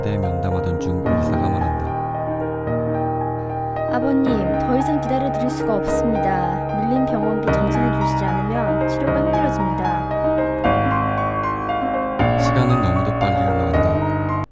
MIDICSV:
0, 0, Header, 1, 2, 480
1, 0, Start_track
1, 0, Tempo, 805369
1, 628, Time_signature, 4, 2, 24, 8
1, 4936, Tempo, 786370
1, 6856, Tempo, 764331
1, 7816, Tempo, 800000
1, 8707, End_track
2, 0, Start_track
2, 0, Title_t, "Grand piano"
2, 0, Program_c, 0, 0
2, 0, Control_c, 0, 64, 127
2, 0, Note_on_c, 0, 37, 65
2, 0, Note_on_c, 0, 49, 60
2, 0, Note_on_c, 0, 70, 68
2, 0, Note_on_c, 0, 72, 53
2, 0, Note_on_c, 0, 77, 65
2, 72, Note_off_c, 0, 70, 0
2, 138, Note_off_c, 0, 77, 0
2, 138, Note_on_c, 0, 77, 62
2, 139, Note_off_c, 0, 72, 0
2, 305, Note_on_c, 0, 70, 69
2, 401, Note_off_c, 0, 77, 0
2, 470, Note_off_c, 0, 49, 0
2, 470, Note_on_c, 0, 49, 55
2, 564, Note_off_c, 0, 70, 0
2, 603, Note_off_c, 0, 37, 0
2, 626, Note_on_c, 0, 27, 78
2, 629, Note_off_c, 0, 49, 0
2, 632, Note_on_c, 0, 75, 81
2, 635, Note_on_c, 0, 39, 78
2, 638, Control_c, 0, 64, 0
2, 749, Control_c, 0, 64, 127
2, 749, Note_on_c, 0, 63, 57
2, 793, Note_on_c, 0, 79, 65
2, 885, Note_off_c, 0, 75, 0
2, 939, Note_off_c, 0, 63, 0
2, 960, Note_on_c, 0, 80, 69
2, 1045, Note_off_c, 0, 79, 0
2, 1113, Note_off_c, 0, 80, 0
2, 1113, Note_on_c, 0, 79, 71
2, 1278, Note_on_c, 0, 75, 60
2, 1352, Note_on_c, 0, 63, 60
2, 1366, Note_off_c, 0, 79, 0
2, 1435, Note_on_c, 0, 70, 65
2, 1530, Note_off_c, 0, 75, 0
2, 1543, Note_off_c, 0, 63, 0
2, 1564, Note_off_c, 0, 27, 0
2, 1568, Note_off_c, 0, 39, 0
2, 1591, Note_on_c, 0, 46, 64
2, 1592, Note_on_c, 0, 75, 75
2, 1689, Note_off_c, 0, 70, 0
2, 1711, Note_on_c, 0, 63, 60
2, 1754, Note_on_c, 0, 79, 63
2, 1783, Note_off_c, 0, 46, 0
2, 1848, Note_off_c, 0, 75, 0
2, 1903, Note_off_c, 0, 63, 0
2, 1912, Note_on_c, 0, 80, 55
2, 2008, Note_off_c, 0, 79, 0
2, 2070, Note_off_c, 0, 80, 0
2, 2083, Note_on_c, 0, 79, 62
2, 2243, Note_on_c, 0, 75, 83
2, 2315, Note_on_c, 0, 63, 62
2, 2329, Note_off_c, 0, 79, 0
2, 2395, Note_on_c, 0, 70, 61
2, 2487, Note_off_c, 0, 75, 0
2, 2499, Note_off_c, 0, 63, 0
2, 2540, Note_on_c, 0, 37, 88
2, 2540, Note_on_c, 0, 75, 78
2, 2547, Note_off_c, 0, 70, 0
2, 2551, Control_c, 0, 64, 0
2, 2644, Control_c, 0, 64, 127
2, 2662, Note_on_c, 0, 63, 58
2, 2704, Note_on_c, 0, 79, 68
2, 2795, Note_off_c, 0, 75, 0
2, 2853, Note_off_c, 0, 63, 0
2, 2860, Note_on_c, 0, 80, 71
2, 2958, Note_off_c, 0, 79, 0
2, 3017, Note_on_c, 0, 79, 73
2, 3021, Note_off_c, 0, 80, 0
2, 3183, Note_on_c, 0, 75, 65
2, 3265, Note_on_c, 0, 63, 70
2, 3276, Note_off_c, 0, 79, 0
2, 3337, Note_on_c, 0, 70, 68
2, 3438, Note_off_c, 0, 75, 0
2, 3456, Note_off_c, 0, 63, 0
2, 3477, Note_off_c, 0, 37, 0
2, 3500, Note_on_c, 0, 37, 82
2, 3504, Note_on_c, 0, 75, 82
2, 3596, Note_off_c, 0, 70, 0
2, 3625, Note_on_c, 0, 63, 66
2, 3666, Note_on_c, 0, 79, 81
2, 3760, Note_off_c, 0, 75, 0
2, 3816, Note_off_c, 0, 63, 0
2, 3835, Note_on_c, 0, 80, 63
2, 3921, Note_off_c, 0, 79, 0
2, 3988, Note_on_c, 0, 79, 79
2, 3989, Note_off_c, 0, 80, 0
2, 4148, Note_on_c, 0, 75, 75
2, 4228, Note_on_c, 0, 63, 70
2, 4240, Note_off_c, 0, 79, 0
2, 4307, Note_on_c, 0, 70, 72
2, 4399, Note_off_c, 0, 75, 0
2, 4415, Note_off_c, 0, 63, 0
2, 4435, Note_off_c, 0, 37, 0
2, 4455, Note_on_c, 0, 36, 100
2, 4460, Note_on_c, 0, 75, 85
2, 4462, Note_off_c, 0, 70, 0
2, 4469, Control_c, 0, 64, 0
2, 4546, Control_c, 0, 64, 127
2, 4575, Note_on_c, 0, 63, 72
2, 4617, Note_on_c, 0, 80, 74
2, 4713, Note_off_c, 0, 75, 0
2, 4766, Note_off_c, 0, 63, 0
2, 4774, Note_on_c, 0, 82, 91
2, 4870, Note_off_c, 0, 80, 0
2, 4933, Note_off_c, 0, 82, 0
2, 4933, Note_on_c, 0, 80, 79
2, 5099, Note_on_c, 0, 75, 72
2, 5177, Note_on_c, 0, 63, 77
2, 5192, Note_off_c, 0, 80, 0
2, 5257, Note_on_c, 0, 72, 81
2, 5354, Note_off_c, 0, 75, 0
2, 5369, Note_off_c, 0, 63, 0
2, 5389, Note_off_c, 0, 36, 0
2, 5417, Note_on_c, 0, 75, 80
2, 5422, Note_on_c, 0, 36, 81
2, 5512, Note_off_c, 0, 72, 0
2, 5537, Note_on_c, 0, 63, 83
2, 5577, Note_on_c, 0, 80, 88
2, 5672, Note_off_c, 0, 75, 0
2, 5728, Note_off_c, 0, 63, 0
2, 5738, Note_on_c, 0, 82, 73
2, 5833, Note_off_c, 0, 80, 0
2, 5891, Note_on_c, 0, 80, 88
2, 5898, Note_off_c, 0, 82, 0
2, 6051, Note_on_c, 0, 75, 85
2, 6131, Note_on_c, 0, 63, 79
2, 6150, Note_off_c, 0, 80, 0
2, 6216, Note_on_c, 0, 72, 81
2, 6310, Note_off_c, 0, 75, 0
2, 6327, Note_off_c, 0, 63, 0
2, 6356, Note_off_c, 0, 36, 0
2, 6374, Note_on_c, 0, 77, 88
2, 6377, Note_off_c, 0, 72, 0
2, 6379, Note_on_c, 0, 32, 107
2, 6388, Control_c, 0, 64, 0
2, 6479, Control_c, 0, 64, 127
2, 6505, Note_on_c, 0, 60, 74
2, 6539, Note_on_c, 0, 84, 82
2, 6631, Note_off_c, 0, 77, 0
2, 6693, Note_off_c, 0, 60, 0
2, 6702, Note_on_c, 0, 85, 82
2, 6793, Note_off_c, 0, 84, 0
2, 6858, Note_off_c, 0, 85, 0
2, 6860, Note_on_c, 0, 84, 90
2, 7019, Note_on_c, 0, 77, 78
2, 7101, Note_on_c, 0, 60, 70
2, 7116, Note_off_c, 0, 84, 0
2, 7177, Note_on_c, 0, 72, 74
2, 7273, Note_off_c, 0, 77, 0
2, 7290, Note_off_c, 0, 60, 0
2, 7311, Note_off_c, 0, 32, 0
2, 7336, Note_off_c, 0, 72, 0
2, 7337, Note_on_c, 0, 34, 104
2, 7338, Note_on_c, 0, 77, 89
2, 7346, Control_c, 0, 64, 0
2, 7430, Control_c, 0, 64, 127
2, 7455, Note_on_c, 0, 61, 80
2, 7501, Note_on_c, 0, 85, 79
2, 7591, Note_off_c, 0, 77, 0
2, 7646, Note_off_c, 0, 61, 0
2, 7654, Note_on_c, 0, 87, 83
2, 7754, Note_off_c, 0, 85, 0
2, 7815, Note_off_c, 0, 87, 0
2, 7816, Note_on_c, 0, 85, 70
2, 7969, Note_on_c, 0, 77, 95
2, 8050, Note_on_c, 0, 61, 66
2, 8066, Note_off_c, 0, 85, 0
2, 8128, Note_on_c, 0, 70, 65
2, 8223, Note_off_c, 0, 77, 0
2, 8241, Note_off_c, 0, 61, 0
2, 8266, Note_off_c, 0, 34, 0
2, 8284, Note_on_c, 0, 75, 99
2, 8286, Note_on_c, 0, 31, 100
2, 8289, Note_off_c, 0, 70, 0
2, 8298, Control_c, 0, 64, 0
2, 8412, Note_on_c, 0, 63, 70
2, 8415, Control_c, 0, 64, 127
2, 8453, Note_on_c, 0, 82, 74
2, 8547, Note_off_c, 0, 75, 0
2, 8607, Note_off_c, 0, 63, 0
2, 8615, Note_on_c, 0, 84, 81
2, 8707, Note_off_c, 0, 31, 0
2, 8707, Note_off_c, 0, 82, 0
2, 8707, Note_off_c, 0, 84, 0
2, 8707, End_track
0, 0, End_of_file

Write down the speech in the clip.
대해 면담하던 중 의사가 말한다. 아버님, 더 이상 기다려 드릴 수가 없습니다. 밀린 병원비 정산해 주시지 않으면 치료가 힘들어집니다. 시간은 너무도 빨리 흘러간다.